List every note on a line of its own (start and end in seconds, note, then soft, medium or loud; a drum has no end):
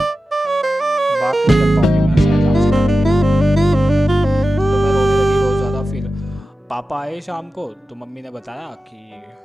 0.00 0.11 D5 loud
0.32 0.48 D5 medium
0.47 0.63 C#5 medium
0.63 0.82 C5 medium
0.81 1.00 D5 medium
0.98 1.16 C#5 loud
1.15 1.31 C5 medium
1.33 1.48 A#4 medium
1.47 2.13 G#1 medium
1.47 2.16 D#3 medium
1.47 2.16 F#3 medium
1.47 2.15 A#3 medium
1.47 2.17 C4 medium
1.47 1.82 G#4 loud
1.47 kick medium
1.47 snare medium
1.47 closed hi-hat medium
1.83 2.04 G#2 medium
1.83 2.04 F#3 medium
1.83 2.05 C4 medium
1.83 2.05 D#4 loud
1.83 closed hi-hat medium
2.12 6.38 G2 medium
2.12 6.34 D3 medium
2.12 6.35 G3 medium
2.16 6.36 G1 medium
2.16 6.42 G3 medium
2.16 6.36 A#3 medium
2.16 6.37 D4 medium
2.16 kick loud
2.16 crash medium
2.26 6.45 A#3 medium
2.32 6.48 D4 medium
2.54 2.70 F4 medium
2.72 2.85 C4 medium
2.88 3.04 D4 medium
3.05 3.24 F4 medium
3.22 3.43 C4 medium
3.41 3.54 D4 medium
3.56 3.76 F4 loud
3.74 3.91 C4 loud
3.89 4.05 D4 medium
4.08 4.26 F4 medium
4.24 4.45 C4 medium
4.43 4.60 D4 medium
4.58 6.01 G4 loud